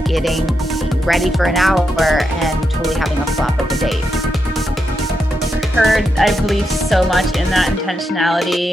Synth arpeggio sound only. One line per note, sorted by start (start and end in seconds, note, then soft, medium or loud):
0.06 0.13 D#4 medium
0.17 0.20 F#4 medium
0.27 0.30 A#4 loud
0.49 0.54 F4 medium
0.59 0.64 D#4 medium
0.70 0.78 D#4 loud
0.92 0.99 A#4 medium
1.13 1.18 D#4 medium
1.24 1.27 F5 medium
1.34 1.39 D#4 medium
1.45 1.48 D#4 medium
1.56 1.63 D#4 medium
1.66 1.70 F4 medium
1.77 1.85 D#4 medium
1.88 1.91 F#4 medium
1.99 2.02 A#4 loud
2.20 2.25 F4 medium
2.31 2.36 D#4 medium
2.42 2.49 D#4 loud
2.63 2.71 A#4 medium
2.84 2.87 A#4 loud
2.95 3.00 C#4 medium
3.06 3.11 F4 medium
3.16 3.24 C#4 medium
3.27 3.35 D#4 loud
3.38 3.43 F5 medium
3.49 3.56 D#4 medium
3.59 3.62 F#4 medium
3.70 3.73 A#4 loud
3.92 3.97 F4 medium
4.02 4.07 D#4 medium
4.13 4.21 D#4 loud
4.34 4.42 A#4 medium
4.56 4.59 A#4 loud
4.67 4.72 C#4 medium
4.77 4.82 F4 medium
4.88 4.96 C#4 medium
4.99 5.06 D#4 loud
5.09 5.14 F5 medium
5.20 5.28 D#4 medium
5.31 5.34 F#4 medium
5.42 5.45 A#4 loud
5.63 5.68 F4 medium
5.74 5.79 D#4 medium
5.84 5.92 D#4 loud
6.06 6.13 A#4 medium
6.27 6.30 A#4 loud
6.38 6.43 C#4 medium
6.49 6.54 F4 medium
6.59 6.67 C#4 medium
6.70 6.78 D#4 loud
6.81 6.86 F5 medium
6.92 6.99 D#4 medium
7.02 7.05 F#4 medium
7.13 7.16 A#4 loud
7.34 7.39 F4 medium
7.45 7.50 D#4 medium
7.56 7.63 D#4 loud
7.77 7.85 A#4 medium
7.99 8.02 D#5 medium
8.09 8.12 D#4 medium
8.20 8.28 D#4 medium
8.31 8.36 D#4 medium
8.42 8.47 D#4 medium
8.52 8.57 A#4 medium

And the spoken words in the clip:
getting ready for an hour and totally having a flop of a date. Heard i believe so much in that intentionality.